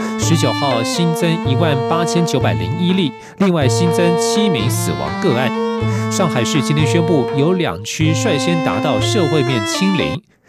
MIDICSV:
0, 0, Header, 1, 4, 480
1, 0, Start_track
1, 0, Tempo, 487805
1, 1420, Time_signature, 9, 3, 24, 8
1, 9985, End_track
2, 0, Start_track
2, 0, Title_t, "Violin"
2, 0, Program_c, 0, 40
2, 0, Note_on_c, 0, 69, 82
2, 226, Note_on_c, 0, 74, 93
2, 241, Note_off_c, 0, 69, 0
2, 698, Note_on_c, 0, 72, 93
2, 713, Note_off_c, 0, 74, 0
2, 945, Note_on_c, 0, 70, 83
2, 960, Note_off_c, 0, 72, 0
2, 1173, Note_on_c, 0, 69, 74
2, 1187, Note_off_c, 0, 70, 0
2, 1405, Note_on_c, 0, 70, 84
2, 1420, Note_off_c, 0, 69, 0
2, 2389, Note_on_c, 0, 69, 68
2, 2403, Note_off_c, 0, 70, 0
2, 3105, Note_off_c, 0, 69, 0
2, 3568, Note_on_c, 0, 70, 97
2, 4495, Note_off_c, 0, 70, 0
2, 4509, Note_on_c, 0, 65, 78
2, 4602, Note_on_c, 0, 64, 67
2, 4617, Note_off_c, 0, 65, 0
2, 4657, Note_on_c, 0, 65, 85
2, 4672, Note_off_c, 0, 64, 0
2, 4981, Note_on_c, 0, 67, 86
2, 4996, Note_off_c, 0, 65, 0
2, 5226, Note_on_c, 0, 69, 85
2, 5241, Note_off_c, 0, 67, 0
2, 5458, Note_on_c, 0, 70, 85
2, 5473, Note_off_c, 0, 69, 0
2, 5700, Note_off_c, 0, 70, 0
2, 5706, Note_on_c, 0, 69, 88
2, 6678, Note_on_c, 0, 70, 76
2, 6693, Note_off_c, 0, 69, 0
2, 7408, Note_off_c, 0, 70, 0
2, 7922, Note_on_c, 0, 72, 96
2, 8876, Note_on_c, 0, 77, 86
2, 8891, Note_off_c, 0, 72, 0
2, 9350, Note_on_c, 0, 76, 92
2, 9365, Note_off_c, 0, 77, 0
2, 9588, Note_on_c, 0, 74, 86
2, 9603, Note_off_c, 0, 76, 0
2, 9837, Note_on_c, 0, 72, 80
2, 9852, Note_off_c, 0, 74, 0
2, 9985, Note_off_c, 0, 72, 0
2, 9985, End_track
3, 0, Start_track
3, 0, Title_t, "Clarinet"
3, 0, Program_c, 1, 71
3, 0, Note_on_c, 1, 57, 80
3, 220, Note_on_c, 1, 62, 80
3, 234, Note_off_c, 1, 57, 0
3, 306, Note_on_c, 1, 60, 62
3, 321, Note_off_c, 1, 62, 0
3, 368, Note_on_c, 1, 62, 78
3, 382, Note_off_c, 1, 60, 0
3, 684, Note_on_c, 1, 60, 80
3, 699, Note_off_c, 1, 62, 0
3, 922, Note_on_c, 1, 58, 70
3, 936, Note_off_c, 1, 60, 0
3, 1184, Note_on_c, 1, 57, 67
3, 1199, Note_off_c, 1, 58, 0
3, 1420, Note_on_c, 1, 58, 81
3, 1434, Note_off_c, 1, 57, 0
3, 2380, Note_off_c, 1, 58, 0
3, 2391, Note_on_c, 1, 57, 56
3, 2452, Note_off_c, 1, 57, 0
3, 2458, Note_on_c, 1, 57, 38
3, 2525, Note_off_c, 1, 57, 0
3, 2530, Note_on_c, 1, 57, 39
3, 2598, Note_off_c, 1, 57, 0
3, 2604, Note_on_c, 1, 57, 34
3, 2672, Note_off_c, 1, 57, 0
3, 2684, Note_on_c, 1, 57, 40
3, 2749, Note_off_c, 1, 57, 0
3, 2763, Note_on_c, 1, 57, 33
3, 2808, Note_off_c, 1, 57, 0
3, 2814, Note_on_c, 1, 57, 38
3, 2887, Note_off_c, 1, 57, 0
3, 2895, Note_on_c, 1, 57, 37
3, 2959, Note_off_c, 1, 57, 0
3, 2965, Note_on_c, 1, 57, 46
3, 3036, Note_off_c, 1, 57, 0
3, 3565, Note_on_c, 1, 58, 96
3, 4542, Note_on_c, 1, 53, 75
3, 4557, Note_off_c, 1, 58, 0
3, 4673, Note_off_c, 1, 53, 0
3, 4679, Note_on_c, 1, 53, 67
3, 5018, Note_on_c, 1, 55, 79
3, 5033, Note_off_c, 1, 53, 0
3, 5273, Note_on_c, 1, 57, 82
3, 5288, Note_off_c, 1, 55, 0
3, 5720, Note_off_c, 1, 57, 0
3, 5726, Note_on_c, 1, 57, 77
3, 5819, Note_on_c, 1, 55, 67
3, 5833, Note_off_c, 1, 57, 0
3, 5871, Note_on_c, 1, 57, 88
3, 5886, Note_off_c, 1, 55, 0
3, 6711, Note_on_c, 1, 58, 73
3, 6726, Note_off_c, 1, 57, 0
3, 7175, Note_off_c, 1, 58, 0
3, 7181, Note_on_c, 1, 58, 63
3, 7403, Note_off_c, 1, 58, 0
3, 7882, Note_on_c, 1, 60, 79
3, 8864, Note_on_c, 1, 65, 78
3, 8879, Note_off_c, 1, 60, 0
3, 9336, Note_on_c, 1, 64, 78
3, 9350, Note_off_c, 1, 65, 0
3, 9579, Note_on_c, 1, 62, 73
3, 9594, Note_off_c, 1, 64, 0
3, 9823, Note_on_c, 1, 60, 73
3, 9838, Note_off_c, 1, 62, 0
3, 9985, Note_off_c, 1, 60, 0
3, 9985, End_track
4, 0, Start_track
4, 0, Title_t, "Darbuka"
4, 216, Note_on_c, 9, 64, 98
4, 314, Note_off_c, 9, 64, 0
4, 352, Note_on_c, 9, 62, 26
4, 450, Note_off_c, 9, 62, 0
4, 703, Note_on_c, 9, 63, 60
4, 801, Note_off_c, 9, 63, 0
4, 1186, Note_on_c, 9, 62, 24
4, 1284, Note_off_c, 9, 62, 0
4, 1428, Note_on_c, 9, 64, 86
4, 1526, Note_off_c, 9, 64, 0
4, 1664, Note_on_c, 9, 63, 56
4, 1763, Note_off_c, 9, 63, 0
4, 2136, Note_on_c, 9, 63, 55
4, 2235, Note_off_c, 9, 63, 0
4, 2367, Note_on_c, 9, 64, 83
4, 2465, Note_off_c, 9, 64, 0
4, 2497, Note_on_c, 9, 62, 27
4, 2595, Note_off_c, 9, 62, 0
4, 2847, Note_on_c, 9, 63, 58
4, 2946, Note_off_c, 9, 63, 0
4, 3324, Note_on_c, 9, 62, 25
4, 3422, Note_off_c, 9, 62, 0
4, 3558, Note_on_c, 9, 64, 89
4, 3656, Note_off_c, 9, 64, 0
4, 3804, Note_on_c, 9, 63, 56
4, 3902, Note_off_c, 9, 63, 0
4, 4285, Note_on_c, 9, 63, 60
4, 4384, Note_off_c, 9, 63, 0
4, 4536, Note_on_c, 9, 64, 81
4, 4635, Note_off_c, 9, 64, 0
4, 4647, Note_on_c, 9, 62, 26
4, 4745, Note_off_c, 9, 62, 0
4, 4994, Note_on_c, 9, 63, 59
4, 5093, Note_off_c, 9, 63, 0
4, 5484, Note_on_c, 9, 62, 25
4, 5582, Note_off_c, 9, 62, 0
4, 5720, Note_on_c, 9, 64, 82
4, 5819, Note_off_c, 9, 64, 0
4, 6445, Note_on_c, 9, 63, 65
4, 6543, Note_off_c, 9, 63, 0
4, 6683, Note_on_c, 9, 64, 81
4, 6781, Note_off_c, 9, 64, 0
4, 6797, Note_on_c, 9, 62, 24
4, 6896, Note_off_c, 9, 62, 0
4, 6928, Note_on_c, 9, 62, 22
4, 7026, Note_off_c, 9, 62, 0
4, 7165, Note_on_c, 9, 63, 60
4, 7264, Note_off_c, 9, 63, 0
4, 7414, Note_on_c, 9, 62, 22
4, 7512, Note_off_c, 9, 62, 0
4, 7664, Note_on_c, 9, 62, 20
4, 7763, Note_off_c, 9, 62, 0
4, 7877, Note_on_c, 9, 64, 78
4, 7976, Note_off_c, 9, 64, 0
4, 8122, Note_on_c, 9, 63, 60
4, 8220, Note_off_c, 9, 63, 0
4, 8596, Note_on_c, 9, 63, 62
4, 8695, Note_off_c, 9, 63, 0
4, 8844, Note_on_c, 9, 64, 77
4, 8943, Note_off_c, 9, 64, 0
4, 9319, Note_on_c, 9, 63, 58
4, 9417, Note_off_c, 9, 63, 0
4, 9807, Note_on_c, 9, 62, 26
4, 9906, Note_off_c, 9, 62, 0
4, 9985, End_track
0, 0, End_of_file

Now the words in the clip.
十九号新增一万八千九百零一例，另外新增七名死亡个案。上海市今天宣布，有两区率先达到社会面清零，